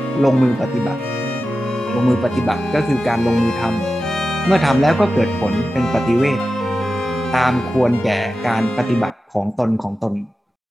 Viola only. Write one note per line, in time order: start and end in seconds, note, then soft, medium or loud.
0.00 0.17 A#3 medium
0.16 0.60 A3 medium
0.59 1.43 A#3 medium
1.44 1.88 G#3 medium
1.87 2.32 A#3 medium
2.30 3.18 G#3 medium
3.16 4.01 F3 medium
4.02 4.46 G3 medium
4.45 5.75 A#3 medium
5.75 7.45 C4 medium
7.49 8.34 G#3 medium
8.36 9.10 C4 medium